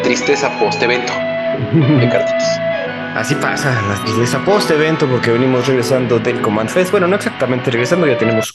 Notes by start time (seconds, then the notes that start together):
Already playing: B4
0.03 B2 G#3 B3 D4 E4 B4
0.19 E1 E2 B2 G#5
0.48 E2 B2
0.64 A1 E2 C#3
0.93 E2 C#3 F#5
1.08 G#1 E2 B2 E5
1.37 E2 B2
1.52 D2 E2 C#3 B3 D4 E4 G#4
1.81 E2 C#3 D5
1.97 E1 E2 B2 E5
2.26 E2 B2
2.42 A1 E2 C#3
2.70 E2 C#3 G#5
2.86 G#1 E2 B2 F#5
3.03 G#5
3.14 E2 B2 F#5
3.30 C#2 E2 C#3 B3 D4 E4 G#4 E5
3.47 F#5
3.59 E2 C#3 E5
3.75 B1 B2 F#3 C#5
3.92 D#5
4.02 B2 F#3 B3 D#4 F#4 A4 C#5
4.19 E2 B2 G#3 B4
4.36 C#5
4.47 B2 G#3 B3 D#4 F#4 B4
4.63 D#2 B2 F#3 A4
4.91 B2 F#3
5.08 A1 B2 G#3
5.37 B2 G#3
5.52 B1 B2 F#3
5.79 B2 F#3 B3 D#4 F#4 A4
5.96 E2 B2 G#3
6.24 B2 G#3 B3 D#4 F#4 G#4
6.41 D#2 B2 F#3
6.69 B2 F#3
6.85 A1 B2 G#3
7.14 B2 G#3
7.30 F#1 F#2 C#3
7.58 F#2 C#3
7.74 B1 F#2 D#3
7.79 D5
8.02 F#2 D#3
8.19 A#1 F#2 C#3 E5